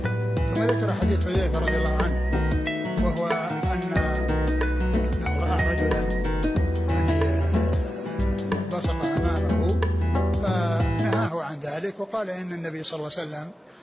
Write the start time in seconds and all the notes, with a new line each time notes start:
Already playing: F#3 G3 B3 E4 B4
0.04 A2 B4, low conga, shaker
0.23 shaker
0.36 E3, kick, shaker
0.55 E4, open hi-hat, shaker
0.69 cross-stick, shaker
0.88 G3, open hi-hat, shaker
1.02 E2 A3, low conga, shaker
1.21 open hi-hat, shaker
1.33 B1 A3 B3 D#4 F#4, kick, shaker
1.37 B4
1.53 D#3, open hi-hat, shaker
1.67 F#3 D#5, shaker
1.86 open hi-hat, shaker
2.00 cross-stick, low conga, shaker
2.19 shaker
2.31 D#3 A3 B3 F#4 B4, shaker
2.51 D#4, kick, open hi-hat, shaker
2.65 E5, shaker
2.84 F#3, shaker
2.97 A1 A3, low conga, shaker
3.17 open hi-hat, shaker
3.30 F#5, cross-stick, shaker
3.50 D#3, open hi-hat, shaker
3.63 F#3, kick, shaker
3.82 open hi-hat, shaker
3.94 B1 A3 B3 D#4 F#4 B4 D#5, kick, low conga, shaker
4.15 open hi-hat, shaker
4.28 D#3, shaker
4.47 D#4, open hi-hat, shaker
4.61 B4, cross-stick, shaker
4.80 F#3, shaker
4.92 A3 B3 D#4 F#4 B4, low conga, shaker
5.13 kick, open hi-hat, shaker
5.26 D#2 F#5, shaker
5.45 D#3, shaker
5.59 F#3 D#5, kick, shaker
5.76 A3 B3 D#4 F#4 B4, open hi-hat, shaker
5.91 F#1, cross-stick, low conga, shaker
6.10 open hi-hat, shaker
6.24 D#3, shaker
6.43 D#4, open hi-hat, shaker
6.54 E2 G3 B3 E4 F#4, kick, low conga, shaker
6.59 B4
6.75 open hi-hat, shaker
6.88 E3, tabla na, tabla tin, tabla ge, shaker
7.08 E4, open hi-hat, shaker
7.21 cross-stick, shaker
7.41 G3, shaker
7.52 G3 A3 B3 E4 F#4, tabla na, low conga, shaker
7.56 B4
7.73 kick, open hi-hat, tabla tin, shaker
7.87 shaker
8.05 E3, shaker
8.18 B1 G3, tabla ge, shaker
8.38 open hi-hat, tabla tin, tabla ge, shaker
8.52 cross-stick, low conga, shaker
8.71 open hi-hat, tabla tin, shaker
8.84 E3, kick, shaker
9.03 E4, open hi-hat, shaker
9.15 E2 G3 B3 E4 F#4, kick, shaker
9.19 B4
9.36 G3, open hi-hat, shaker
9.49 A3, tabla na, tabla ge, low conga, shaker
9.69 open hi-hat, shaker
9.82 cross-stick, shaker
10.01 E3, shaker
10.13 G3 B3 E4 F#4 B4, tabla na, shaker
10.34 kick, open hi-hat, shaker
10.47 A2, low conga, shaker
10.67 shaker
10.80 E3, kick, tabla ge, shaker
10.99 E4, open hi-hat, shaker
11.13 cross-stick, tabla na, shaker